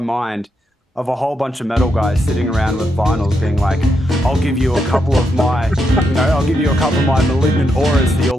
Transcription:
1.76 fingered electric bass F1, clean electric guitar C3, kick, closed hi-hat, shekere
2.01 clean electric guitar D#3, closed hi-hat, shekere
2.15 fingered electric bass F2, kick, closed hi-hat, shekere
2.27 clean electric guitar D3, closed hi-hat, shekere
2.41 clean electric guitar C3
2.53 fingered electric bass F1, kick, closed hi-hat, shekere
2.66 clean electric guitar D#3, closed hi-hat, shekere
2.78 fingered electric bass F1, clean electric guitar F3, closed hi-hat, shekere
3.05 clean electric guitar D#3, kick, closed hi-hat, shekere
3.19 fingered electric bass F1, shekere
3.31 muted clean electric guitar stroke, closed hi-hat, shekere
3.45 clean electric guitar F3
3.57 fingered electric bass F1, kick, closed hi-hat, shekere
3.70 clean electric guitar D3, shekere
3.83 fingered electric bass F1, clean electric guitar C3, kick, closed hi-hat, shekere
4.08 clean electric guitar D#3, snare, closed hi-hat, shekere
4.21 fingered electric bass F2, kick, closed hi-hat, shekere
4.35 clean electric guitar D3, closed hi-hat, shekere
4.49 clean electric guitar C3
4.59 fingered electric bass F1, kick, open hi-hat, shekere
4.74 clean electric guitar D#3, snare, shekere
4.86 fingered electric bass F1, muted clean electric guitar stroke, closed hi-hat, shekere
5.11 clean electric guitar D#3, kick, snare, closed hi-hat, shekere
5.24 fingered electric bass F1, closed hi-hat, shekere
5.36 clean electric guitar D#3, snare, closed hi-hat, shekere
5.53 muted clean electric guitar stroke
5.62 fingered electric bass F1, kick, closed hi-hat, shekere
5.74 snare, shekere
5.79 clean electric guitar D3
5.87 fingered electric bass F1, clean electric guitar C3 D#3 G#3 C4, kick, closed hi-hat, shekere
6.02 muted clean electric guitar stroke, high conga
6.14 clean electric guitar D#3, muted clean electric guitar stroke, snare, closed hi-hat, shekere
6.27 fingered electric bass F2, kick, snare, closed hi-hat, shekere
6.39 clean electric guitar D3, muted clean electric guitar stroke, closed hi-hat, shekere
6.54 clean electric guitar C3 G#3 C4
6.64 fingered electric bass F1, clean electric guitar D#3 G#3 C4, kick, open hi-hat, high conga, shekere
6.77 clean electric guitar D#3, muted clean electric guitar stroke, snare, closed hi-hat, shekere
6.90 fingered electric bass F1, clean electric guitar D#3 F3 G#3 C4, snare, closed hi-hat, shekere
7.04 muted clean electric guitar stroke, high conga
7.15 clean electric guitar D#3, muted clean electric guitar stroke, kick, snare, closed hi-hat, high conga, shekere
7.30 fingered electric bass F1, shekere
7.41 clean electric guitar D#3 G#3, closed hi-hat, high conga, shekere
7.45 clean electric guitar C4
7.56 clean electric guitar F3, muted clean electric guitar stroke
7.67 fingered electric bass F1, muted clean electric guitar stroke, kick, open hi-hat, high conga, shekere
7.79 clean electric guitar D3 G#3 C4, snare, shekere
7.92 fingered electric bass F1, clean electric guitar C3 D#3 G#3, kick, snare, closed hi-hat, shekere
7.96 clean electric guitar C4
8.06 muted clean electric guitar stroke, high conga
8.18 clean electric guitar D#3, muted clean electric guitar stroke, snare, closed hi-hat, shekere

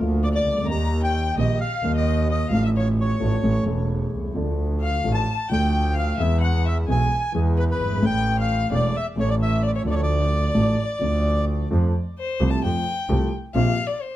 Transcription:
0.00 grand piano D2 D3 F3 A#3 F4, double bass D2
0.23 violin D5, bandoneon D5
0.32 violin D5, bandoneon D5
0.46 double bass C#2
0.51 grand piano C2
0.56 grand piano C#2
0.63 grand piano D2 D#3, violin A#5
0.68 grand piano D#2 D#3 G3 A#3 G4, double bass D#2, bandoneon A#5
1.03 violin G5, bandoneon G5
1.37 double bass A#1, grand piano A#1 A#2 D#3 G3 A#3 G4, violin D#5, bandoneon D#5
1.61 bandoneon F5, violin F5
1.83 double bass D#2, grand piano D#2 D#3 G3 A#3 G4
1.96 violin D#5, bandoneon D#5
2.28 violin D#5, bandoneon D#5
2.49 double bass A1, grand piano A1 A2 F3 A3 D4, violin F5
2.54 grand piano A4, bandoneon F5
2.64 violin E5, bandoneon E5
2.76 violin C#5, bandoneon C#5
2.98 violin C#5, bandoneon C#5
3.20 grand piano A1 A2 F3 A3 D4 A4, double bass A1
3.43 grand piano A1 A2 E3 A3 C#4 A4, double bass A1
3.64 grand piano E1 E2 E3 A3 C#4 A4, double bass E1
4.15 double bass C2
4.20 grand piano B1
4.26 grand piano C2
4.31 grand piano C#2 F3
4.35 grand piano D2 D3 A3 D4 A4, double bass D2
4.81 violin F5
4.85 bandoneon F5
5.04 grand piano A1 A2 F3 A3 D4 A4, double bass A1
5.12 violin A5, bandoneon A5
5.49 double bass D2, grand piano D2 D3 F3 A3 D4, violin G5
5.53 grand piano A4, bandoneon G5
5.95 violin F5
5.99 bandoneon F5
6.17 grand piano E2 E3 G#3 B3, double bass E2, violin E5, bandoneon E5
6.21 grand piano G#4
6.41 violin F#5, bandoneon F#5
6.66 violin E5, bandoneon E5
6.88 grand piano B1 B2 E3 G#3 B3 G#4, double bass B1, violin G#5, bandoneon G#5
7.33 grand piano E2 E3 G#3 B3 G#4, double bass E2
7.57 violin B4, bandoneon B4
7.69 violin B4, bandoneon B4
7.80 double bass G1
7.86 grand piano F#1
7.92 grand piano G1
7.97 grand piano G#1 E3
8.02 grand piano A1 A2 A3 C#4 A4, double bass A1
8.06 bandoneon G5, violin G5
8.39 violin F5, bandoneon F5
8.71 double bass E1, grand piano E1 E2 E3 A3 C#4 A4, violin D5, bandoneon D5
8.96 violin E5, bandoneon E5
9.16 grand piano A1 A2 E3 A3 C#4, double bass A1, violin C#5
9.20 grand piano A4, bandoneon C#5
9.28 violin D5, bandoneon D5
9.42 violin E5, bandoneon E5
9.63 violin D5
9.67 bandoneon D5
9.75 violin C#5, bandoneon C#5
9.84 double bass D2, grand piano D2 D3 F3 A3 D4, violin D5
9.88 grand piano A4, violin C#5, bandoneon D5
9.95 bandoneon C#5
10.02 violin D5, bandoneon D5
10.54 grand piano A1 A2 F3 A3 D4 A4, double bass A1
10.99 grand piano D2 D3 F3 A3 D4, double bass D2
11.03 grand piano A4
11.71 grand piano F2 F3 A3 C4 A4, double bass F2
12.19 violin C5
12.40 grand piano C2 C3 F3 A3 C4 A4, double bass C2
12.50 violin A5
12.64 double bass F2, grand piano F2 F3 A3 C4 A4, violin G5
13.09 grand piano C2 C3 F3 A3 C4 A4, double bass C2
13.55 double bass A#1, grand piano A#1 A#2 C3 F3 A#3 F4, violin F5
13.87 violin D5
14.02 violin C5

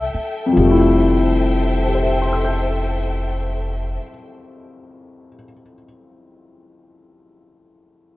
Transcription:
Already playing: upright bass C2, grand piano A3 C4 D4 E4 G4, string section A4 E5 G5, alto saxophone E5
0.14 muted upright bass stroke
0.46 grand piano F2
0.53 grand piano F3
0.57 upright bass F1, grand piano G3, string section A4 C5 E5 G5
0.65 grand piano A3
0.71 grand piano E4
1.88 grand piano G4
1.95 grand piano C5
2.04 grand piano E5
2.12 grand piano G5
2.22 grand piano C6
2.33 grand piano E6
2.45 grand piano G6

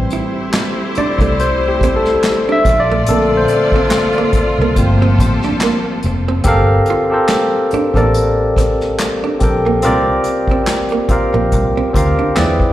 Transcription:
Already playing: tine electric piano E3 G3 C4, string section A3 E4 G4 C5
0.11 hollow-body jazz guitar E4, closed hi-hat
0.53 muted hollow-body jazz guitar stroke, snare, clap, closed hi-hat
0.95 hollow-body jazz guitar D4, tine electric piano D5, muted fingered electric bass stroke, closed hi-hat
1.19 fingered electric bass C2, hollow-body jazz guitar A3, kick, closed hi-hat
1.40 tine electric piano C5, closed hi-hat
1.68 tine electric piano G4
1.81 hollow-body jazz guitar C4, kick, closed hi-hat
1.96 tine electric piano A4
2.05 snare
2.23 snare, clap, closed hi-hat
2.49 hollow-body jazz guitar D4, tine electric piano E5
2.65 fingered electric bass A#1, string section A#2 F4 A4 D5, kick, closed hi-hat
2.69 muted hollow-body jazz guitar stroke
2.80 tine electric piano D5
2.91 hollow-body jazz guitar A3
3.06 fingered electric bass A#1, tine electric piano D3 A3 C4 A4, closed hi-hat
3.10 hollow-body jazz guitar A#3
3.37 tine electric piano C5
3.48 closed hi-hat
3.53 muted hollow-body jazz guitar stroke
3.72 hollow-body jazz guitar C4, kick
3.91 snare, clap, closed hi-hat
4.13 closed hi-hat
4.18 hollow-body jazz guitar A#3
4.33 muted fingered electric bass stroke, kick, closed hi-hat
4.38 muted hollow-body jazz guitar stroke
4.58 fingered electric bass C2, hollow-body jazz guitar A#3
4.76 fingered electric bass G1, tine electric piano F3 A3 A#3 C4, string section G3 G4 A4 C5, kick, closed hi-hat
5.02 hollow-body jazz guitar C4
5.19 fingered electric bass A1, muted hollow-body jazz guitar stroke, kick, closed hi-hat
5.42 hollow-body jazz guitar D4, snare
5.60 hollow-body jazz guitar A#3, snare, clap, closed hi-hat
6.03 fingered electric bass F1, muted hollow-body jazz guitar stroke, closed hi-hat
6.28 hollow-body jazz guitar C4
6.44 fingered electric bass G1, tine electric piano C4 G4 A4 A#4, kick, closed hi-hat
6.48 tine electric piano F5
6.86 closed hi-hat
6.90 hollow-body jazz guitar F4
7.10 tine electric piano C4 G4 A4 A#4 C5
7.29 muted hollow-body jazz guitar stroke, snare, clap, closed hi-hat
7.71 hollow-body jazz guitar D4, muted fingered electric bass stroke, closed hi-hat
7.94 fingered electric bass A1, hollow-body jazz guitar A#3, tine electric piano C4 G4 A4 A#4 D5, kick, closed hi-hat
8.14 closed hi-hat
8.56 hollow-body jazz guitar C4, kick, snare, closed hi-hat
8.80 snare
8.99 snare, clap, closed hi-hat
9.24 hollow-body jazz guitar D4
9.40 fingered electric bass A#1, tine electric piano C4 G4 A4 A#4, muted hollow-body jazz guitar stroke, kick, closed hi-hat
9.44 tine electric piano G5
9.66 hollow-body jazz guitar A#3
9.82 fingered electric bass C2, tine electric piano C4 F4 G4 A#4, hollow-body jazz guitar C4, closed hi-hat
9.86 tine electric piano D5
10.24 closed hi-hat
10.28 muted hollow-body jazz guitar stroke
10.48 hollow-body jazz guitar C4, kick
10.67 snare, clap, closed hi-hat
10.89 hollow-body jazz guitar A#3, closed hi-hat
11.09 tine electric piano C4 F4 G4 A#4, muted fingered electric bass stroke, muted hollow-body jazz guitar stroke, kick, closed hi-hat
11.13 tine electric piano F5
11.34 fingered electric bass A#1, hollow-body jazz guitar A#3
11.52 fingered electric bass C2, kick, closed hi-hat
11.77 hollow-body jazz guitar C4
11.93 fingered electric bass D2, tine electric piano C4 F4 G4 A#4, muted hollow-body jazz guitar stroke, kick, closed hi-hat
11.97 tine electric piano F5
12.19 hollow-body jazz guitar D4
12.35 fingered electric bass E2, hollow-body jazz guitar B3, tine electric piano C4 E4 G#4 B4, snare, clap, closed hi-hat
12.39 tine electric piano D5
12.60 kick

